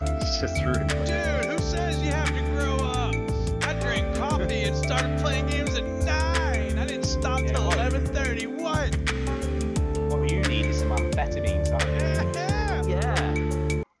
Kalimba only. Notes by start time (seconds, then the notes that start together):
0.07 E4
0.41 E4
0.56 A3
0.90 A4
1.09 G4
1.24 C5
1.43 G4
1.58 D4
1.77 A4
2.26 D4
2.79 E4
3.13 E4
3.28 A3
3.62 A4
3.81 G4
3.97 C5
4.15 G4
4.30 D4
4.49 A4
4.99 D4
5.52 E4
5.86 E4
6.00 A3
6.34 A4
6.54 G4
6.69 C5
6.89 G4
7.04 D4
7.22 A4
7.71 D4
8.24 E4
8.59 E4
8.74 A3
9.09 A4
9.27 G4
9.43 C5
9.62 G4
9.77 D4
9.95 A4
10.45 D4
10.97 F4
11.32 F4
11.46 A3
11.80 A4
11.99 G4
12.15 C5
12.34 G4
12.49 D4
12.68 A4
13.17 D4
13.70 F4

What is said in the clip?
it's just really fucking Dude, cool. who says you have to grow up? I drank coffee and started playing games at nine. I didn't stop Yeah, till eleven thirty. What? What you need is some amphetamines. That'll get you going. Yeah. Yeah,